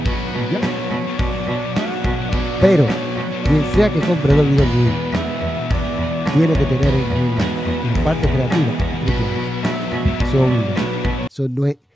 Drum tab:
CC |--------|--------|x-------|--------|
HH |o-o-o-o-|o-o-o-o-|--o-o-o-|o-o-o-o-|
SD |--o---o-|--o---o-|--o---o-|--o---o-|
BD |o---o--o|o---oo-o|o---o--o|o---oo-o|

CC |--------|
HH |o-o-o-o-|
SD |--o---o-|
BD |o---o--o|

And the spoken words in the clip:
Y ya. Pero quien sea que compre WWE tiene que tener en el- la parte creativa a Triple H. Eso es obligado. Eso no es,